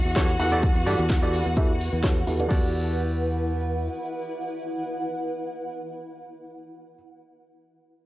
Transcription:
Already playing: ambient pad E4 B4 F#5, string section F#4 F#5
0.05 fingered electric bass E2
0.16 grand piano E3 F#4 G4 A4 C#5, kick, snare, closed hi-hat
0.40 fingered electric bass E2, grand piano E3 F#4 G4 A4 F#5, open hi-hat
0.52 grand piano E3 F#4 G4 A4 D5, closed hi-hat
0.63 kick, closed hi-hat
0.75 fingered electric bass E2
0.86 fingered electric bass G2, grand piano E3 F#4 G4 A4 D5, open hi-hat
0.99 fingered electric bass E2, closed hi-hat
1.10 kick, snare, closed hi-hat
1.22 grand piano E3 F#4 G4 A4 D5, closed hi-hat
1.34 open hi-hat
1.46 fingered electric bass E2
1.57 grand piano E3 F#4 G4 A4 E5, kick, closed hi-hat
1.80 open hi-hat
1.93 fingered electric bass E2
2.03 grand piano E3 F#4 G4 A4 C#5, kick, snare, closed hi-hat
2.27 fingered electric bass E2, grand piano E3 F#4 G4 A4 F#5, open hi-hat
2.39 grand piano E3 F#4 G4 A4 D5, closed hi-hat
2.50 fingered electric bass E2, ambient pad E4, grand piano F#4 G4 A4 D5, kick, crash
2.58 ambient pad B4
2.65 ambient pad F#5

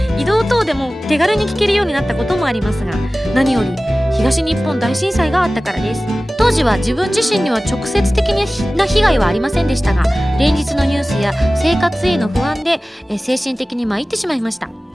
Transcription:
0.08 upright bass A1, steel-string acoustic guitar E3 G3 C4 E4 A4, clarinet B4
0.27 clarinet A4
0.39 steel-string acoustic guitar E3 G3 C4 E4 A4
0.61 steel-string acoustic guitar F#5
0.70 upright bass E2, steel-string acoustic guitar E3 G3 C4 E4 A4
0.90 steel-string acoustic guitar C4 E4 A4
1.02 steel-string acoustic guitar E3 G3 C4 E4 A4
1.24 steel-string acoustic guitar D5
1.34 upright bass D2, steel-string acoustic guitar D3 A3 C4 F#4 A4
1.38 steel-string acoustic guitar C5
1.55 steel-string acoustic guitar B4
1.65 steel-string acoustic guitar D3 A3 C4 F#4 A4
1.85 clarinet D5
1.97 upright bass B1, steel-string acoustic guitar D3 A3 C4 F#4 A4
2.17 steel-string acoustic guitar C4 F#4 A4
2.29 upright bass A1, steel-string acoustic guitar D3 A3 C4 F#4 A4
2.49 clarinet B4
2.61 upright bass G1, steel-string acoustic guitar D3 F#3 B3 D4 G4, clarinet A4
2.81 clarinet G4
2.92 upright bass G1, steel-string acoustic guitar D3 F#3 B3 D4 G4
3.14 steel-string acoustic guitar D5
3.24 upright bass A1, steel-string acoustic guitar D3 F#3 B3 D4 G4
3.43 steel-string acoustic guitar B3 D4 G4 G5
3.56 upright bass B1, steel-string acoustic guitar D3 F#3 B3 D4 G4 F#5
3.77 steel-string acoustic guitar E5
3.87 upright bass C2, steel-string acoustic guitar C3 G3 B3 E4 G4
4.06 clarinet G4
4.19 steel-string acoustic guitar C3 G3 B3 E4 G4
4.38 clarinet B4
4.50 upright bass G2, steel-string acoustic guitar C3 G3 B3 E4 G4, clarinet C5
4.68 steel-string acoustic guitar B3 E4 G4, clarinet B4
4.81 steel-string acoustic guitar C3 G3 B3 E4 G4, clarinet C5
5.13 upright bass D2, steel-string acoustic guitar D3 A3 C4 F#4 A4
5.44 steel-string acoustic guitar D3 A3 C4 F#4 A4
5.66 steel-string acoustic guitar F#5
5.76 upright bass A1, steel-string acoustic guitar D3 A3 C4 F#4 A4
5.96 steel-string acoustic guitar C4 F#4 A4
6.08 steel-string acoustic guitar D3 A3 C4 F#4 A4
6.29 steel-string acoustic guitar D5
6.39 upright bass G1, steel-string acoustic guitar D3 F#3 B3 D4 G4 A4
6.59 steel-string acoustic guitar B4
6.70 steel-string acoustic guitar D3 F#3 B3 D4 G4
6.88 clarinet F#4
7.02 steel-string acoustic guitar D3 F#3 B3 D4 G4, clarinet G4
7.19 steel-string acoustic guitar B3 D4 G4, clarinet A4
7.32 steel-string acoustic guitar D3 F#3 B3 D4 G4, clarinet D5
7.37 steel-string acoustic guitar G5
7.55 steel-string acoustic guitar F#5
7.65 upright bass D2, steel-string acoustic guitar G3 B3 E4 G4
7.83 steel-string acoustic guitar B3 E4 G4, muted upright bass stroke
7.96 upright bass B1, steel-string acoustic guitar G3 B3 E4 G4
8.17 steel-string acoustic guitar E5
8.28 upright bass A1, steel-string acoustic guitar G3 B3 E4 G4 D5
8.47 steel-string acoustic guitar B4
8.58 upright bass G1, steel-string acoustic guitar G3 B3 E4 G4
8.79 steel-string acoustic guitar D5
8.90 upright bass E1, steel-string acoustic guitar E3 G3 B3 D4 E4 G4 B4
9.07 steel-string acoustic guitar B3 D4 G4, clarinet B4
9.21 upright bass A1, steel-string acoustic guitar E3 G3 B3 D4 E4 G4 B4, clarinet G4
9.40 muted upright bass stroke
9.52 upright bass G1, steel-string acoustic guitar E3 G3 B3 D4 E4 G4 B4, clarinet B4
9.83 upright bass B1, steel-string acoustic guitar E3 G3 B3 D4 E4 G4 B4 G5
10.04 steel-string acoustic guitar F#5
10.15 upright bass C2, steel-string acoustic guitar C3 E3 G3 C4 E4 A4
10.33 steel-string acoustic guitar G3 C4 E4 A4
10.46 upright bass D2, steel-string acoustic guitar C3 E3 G3 C4 E4 A4
10.67 steel-string acoustic guitar E5
10.77 upright bass E2, steel-string acoustic guitar C3 E3 G3 C4 E4 A4 D5
11.09 upright bass C2, steel-string acoustic guitar C3 E3 G3 C4 E4 A4 C5
11.23 steel-string acoustic guitar D5
11.32 steel-string acoustic guitar E5
11.41 upright bass D2, steel-string acoustic guitar D3 A3 C4 F#4 A4
11.60 steel-string acoustic guitar C4 F#4 A4 F#5
11.72 upright bass G2, steel-string acoustic guitar D3 A3 C4 F#4 A4
11.92 steel-string acoustic guitar D5
12.04 upright bass F#2, steel-string acoustic guitar D3 A3 C4 F#4 A4
12.35 upright bass A2, steel-string acoustic guitar D3 A3 C4 F#4 A4 G5
12.54 steel-string acoustic guitar F#5, muted upright bass stroke

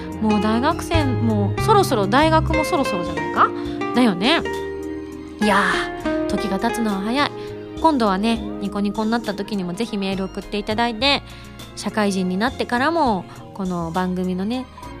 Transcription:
Already playing: upright bass F2, hollow-body jazz guitar A#4
0.00 marimba D#4
0.30 marimba F4, hollow-body jazz guitar G#4
0.62 marimba D#4
0.94 upright bass G#2, hollow-body jazz guitar G#4
1.26 marimba G#4
1.58 upright bass C3, marimba G#3, hollow-body jazz guitar G4
1.90 marimba D#4
2.21 upright bass C2, marimba C4
2.54 hollow-body jazz guitar C5
2.85 marimba D4, hollow-body jazz guitar C5
3.17 marimba F4, hollow-body jazz guitar A#4
3.50 marimba D4
3.81 hollow-body jazz guitar G4
4.14 marimba G4
4.45 marimba G4, hollow-body jazz guitar A#4
4.78 marimba D#4
5.09 marimba C4
5.42 hollow-body jazz guitar G#4
5.73 marimba D#4, hollow-body jazz guitar F4
6.05 hollow-body jazz guitar D#4, marimba F4
6.38 marimba D#4, hollow-body jazz guitar G4
6.69 hollow-body jazz guitar G#4
7.02 marimba G#4
7.33 marimba G#4
7.65 marimba D#4
7.97 marimba C4
8.29 marimba G#3 C4
8.37 marimba D#4
8.41 marimba G#4

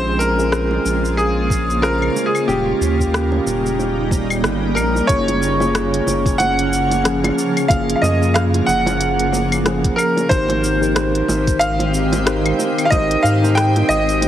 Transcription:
Already playing: analog synth bass A#1, ambient pad C#3 G#3 A#3 F4, tine electric piano C#4 F4 G#4 C5, grand piano C5
0.19 grand piano A#4, shaker
0.37 tine electric piano C#4 F4 G#4 A#4, shaker
0.52 cross-stick, shaker
0.71 high bongo
0.85 analog synth bass A#1, shaker
1.05 shaker
1.17 grand piano G#4, shaker
1.50 kick, shaker
1.70 shaker
1.82 tine electric piano C#4 F4 G#4 C5, grand piano A#4, cross-stick, shaker
2.02 claves
2.16 high bongo, shaker
2.26 grand piano G#4
2.35 claves, shaker
2.47 analog synth bass D#1, ambient pad G3 D#4, tine electric piano A#3 C#4 F4 G4, grand piano G4, shaker
2.81 analog synth bass D#2, shaker
2.98 tine electric piano A#3 C#4 F4 G4, kick, shaker
3.14 cross-stick, shaker
3.32 high bongo
3.46 analog synth bass D#1, shaker
3.66 shaker
3.79 high bongo, shaker
4.11 kick, high bongo, shaker
4.30 claves, shaker
4.44 analog synth bass G1, cross-stick, shaker
4.75 analog synth bass A#1, grand piano A#4, claves, shaker
4.95 high bongo, shaker
5.07 analog synth bass F#1, ambient pad C#3 F3 A#3 C#4, tine electric piano A#3 C#4 F4 G#4, grand piano C#5, kick, closed hi-hat, shaker
5.28 closed hi-hat, high bongo
5.43 shaker
5.59 tine electric piano A#3 C#4 F4 G#4, high bongo, shaker
5.75 cross-stick, closed hi-hat, shaker
5.94 closed hi-hat
6.07 analog synth bass F#1, high bongo, shaker
6.26 kick, closed hi-hat, shaker
6.38 grand piano F#5, closed hi-hat, high bongo, shaker
6.59 closed hi-hat
6.73 shaker
6.90 closed hi-hat, high bongo, shaker
7.04 tine electric piano F3 A#3 C#4 G#4, cross-stick, closed hi-hat, shaker
7.24 closed hi-hat, high bongo, claves
7.39 shaker
7.57 closed hi-hat, claves, shaker
7.68 analog synth bass F#1, tine electric piano A#3 C#4 F4 G#4, grand piano F5, kick, closed hi-hat, high bongo, shaker
7.90 closed hi-hat
7.96 grand piano F5
8.02 analog synth bass F#2, grand piano D#5, high bongo, shaker
8.20 tine electric piano A#3 C#4 F4 G#4, shaker
8.34 grand piano F5, cross-stick, closed hi-hat, shaker
8.54 closed hi-hat, high bongo
8.66 analog synth bass F#1, grand piano F#5, shaker
8.86 closed hi-hat, high bongo, shaker
9.01 closed hi-hat, shaker
9.19 closed hi-hat
9.33 high bongo, shaker
9.52 closed hi-hat, claves, shaker
9.64 tine electric piano F3 A#3 C#4 G#4, cross-stick, closed hi-hat, high bongo, shaker
9.84 kick, closed hi-hat
9.96 grand piano A#4, claves, shaker
10.17 closed hi-hat, high bongo, shaker
10.29 analog synth bass G#1, ambient pad D#3 G#3 C4 G4, tine electric piano D#4 G4 A#4 C5, grand piano C5, kick, closed hi-hat, shaker
10.49 closed hi-hat, high bongo
10.64 shaker
10.81 tine electric piano D#4 G4 A#4 C5, shaker
10.96 cross-stick, closed hi-hat, high bongo, shaker
11.15 closed hi-hat
11.28 analog synth bass G#1, high bongo, shaker
11.47 kick, closed hi-hat, shaker
11.59 grand piano F5, closed hi-hat, shaker
11.79 closed hi-hat, high bongo
11.94 shaker
12.12 closed hi-hat, high bongo, shaker
12.25 tine electric piano D#4 G4 A#4 C5, cross-stick, closed hi-hat, shaker
12.46 closed hi-hat, claves
12.59 high bongo, shaker
12.78 closed hi-hat, claves, shaker
12.85 grand piano F5
12.90 analog synth bass G#1, tine electric piano D#4 G4 A#4 C5, grand piano D#5, kick, closed hi-hat, high bongo, shaker
13.11 closed hi-hat
13.23 analog synth bass G#2, grand piano F5, shaker
13.42 tine electric piano D#4 G4 A#4 C5, high bongo, shaker
13.55 grand piano G5, cross-stick, closed hi-hat, shaker
13.76 closed hi-hat, high bongo
13.89 analog synth bass G#1, grand piano D#5, shaker
14.09 closed hi-hat, shaker
14.22 closed hi-hat, high bongo, shaker

